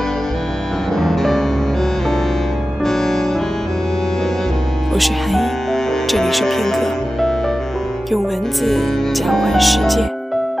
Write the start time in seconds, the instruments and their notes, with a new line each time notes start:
Already playing: upright bass A1, baritone saxophone D3, saxophone section G4 F5 G5
0.30 upright bass B1
0.34 baritone saxophone E3
0.86 baritone saxophone D3, grand piano G#3 A#3 C#4 F4, muted upright bass stroke
1.13 upright bass C#2, saxophone section G#4 G#5
1.17 baritone saxophone C#3
1.75 baritone saxophone F#3
1.97 upright bass C2, baritone saxophone F3
2.79 upright bass A#1
2.84 baritone saxophone F#3
3.39 baritone saxophone G#3
3.61 upright bass F2
3.67 baritone saxophone F#3
4.17 grand piano A#3 C4 D#4 F#4
4.46 upright bass C2, saxophone section D#4 C5
4.52 baritone saxophone D#3
5.29 upright bass D#2
5.36 baritone saxophone C3
5.86 grand piano A3 A#3 C4 D#4
6.14 upright bass F2, saxophone section D#4 A4 C5 F5
6.98 upright bass C2
7.03 baritone saxophone A#2
7.59 baritone saxophone C3
7.82 upright bass A#1, saxophone section A#4 F5 G#5
8.44 baritone saxophone C#3
8.66 upright bass G#1
9.23 grand piano G#3 C4 C#4 F4
9.29 baritone saxophone D#3
9.50 upright bass C2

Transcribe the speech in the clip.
我是韩一，这里是片刻，用文字交换世界。